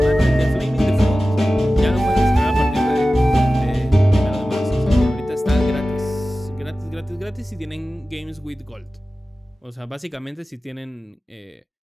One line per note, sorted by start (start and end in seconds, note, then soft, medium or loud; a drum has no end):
0.00 0.18 G1 medium
0.00 0.18 D3 medium
0.00 0.17 B3 medium
0.00 0.17 F#4 medium
0.00 0.17 A4 medium
0.00 0.60 D#5 medium
0.19 0.56 C2 medium
0.19 0.96 C3 soft
0.19 0.75 A3 soft
0.19 0.76 D#4 soft
0.19 0.76 G4 medium
0.19 kick medium
0.19 cross-stick medium
0.19 snare soft
0.39 snare soft
0.58 0.77 C2 medium
0.58 snare soft
0.78 1.52 G2 medium
0.78 0.95 A3 medium
0.78 0.95 D#4 medium
0.78 0.95 G4 medium
0.78 kick soft
0.78 snare soft
0.98 1.75 G2 soft
0.98 1.34 A3 medium
0.98 1.34 D#4 medium
0.98 1.35 G4 medium
0.98 kick medium
0.98 cross-stick medium
0.98 snare soft
1.18 snare soft
1.37 1.64 A3 medium
1.37 1.64 D#4 medium
1.37 1.64 G4 medium
1.37 cross-stick medium
1.37 snare soft
1.57 1.75 C2 medium
1.57 kick soft
1.57 snare soft
1.76 2.13 G1 medium
1.76 2.54 G3 soft
1.76 2.02 B3 soft
1.76 2.02 F#4 medium
1.76 2.03 A4 medium
1.76 kick medium
1.76 snare soft
1.96 2.38 G5 medium
1.96 snare soft
2.15 2.34 G1 medium
2.15 2.52 B3 soft
2.15 2.52 F#4 soft
2.15 2.52 A4 medium
2.15 cross-stick medium
2.15 snare soft
2.35 3.09 D2 medium
2.35 2.75 A5 medium
2.35 kick soft
2.35 snare soft
2.54 3.32 D3 medium
2.54 2.67 B3 soft
2.54 2.67 F#4 soft
2.54 2.67 A4 medium
2.54 kick medium
2.54 snare soft
2.74 3.30 B3 medium
2.74 3.31 F#4 medium
2.74 3.31 A4 medium
2.74 2.99 G5 medium
2.74 cross-stick soft
2.74 snare soft
2.94 3.14 F#5 medium
2.94 snare soft
3.13 3.32 B1 medium
3.13 3.69 G5 medium
3.13 kick soft
3.13 snare soft
3.33 3.70 C2 medium
3.33 4.10 C3 soft
3.33 3.73 A3 soft
3.33 3.73 D#4 soft
3.33 3.73 G4 medium
3.33 kick medium
3.33 cross-stick medium
3.33 snare soft
3.53 snare soft
3.73 3.91 C2 medium
3.73 snare soft
3.92 4.67 G2 medium
3.92 4.09 A3 medium
3.92 4.09 D#4 medium
3.92 4.09 G4 medium
3.92 kick soft
3.92 snare soft
4.12 4.89 G2 soft
4.12 4.48 A3 medium
4.12 4.49 D#4 medium
4.12 4.49 G4 medium
4.12 kick medium
4.12 cross-stick medium
4.12 snare soft
4.32 snare soft
4.51 4.89 A3 soft
4.51 4.89 D#4 medium
4.51 4.89 G4 medium
4.51 cross-stick medium
4.51 snare soft
4.70 4.89 C2 medium
4.70 kick soft
4.70 snare soft
4.86 5.01 G1 medium
4.86 5.04 G3 medium
4.86 kick medium
4.86 snare soft
4.92 5.04 B3 medium
4.97 5.49 F#4 medium
5.01 5.49 A4 medium
5.46 9.51 G1 medium
5.46 9.53 G3 medium
5.46 kick medium
5.46 crash medium
5.51 9.56 B3 medium
5.56 9.58 F#4 medium
5.60 9.60 A4 medium